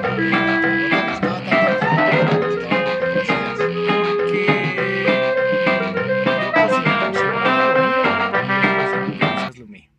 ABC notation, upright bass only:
X:1
M:4/4
L:1/8
Q:1/4=202
K:Fm
V:1 name="Upright bass" clef=bass
C,,4 C,, z G,,2 | C,,4 C,, z G,,2 | F,,4 F,, z C,,2 | F,,4 F,, z C,,2 |
C,,4 C,, z G,,2 | C,,4 C,, z G,,2 | C,,4 C,, z G,,2 | C,,4 C,, z G,,2 |]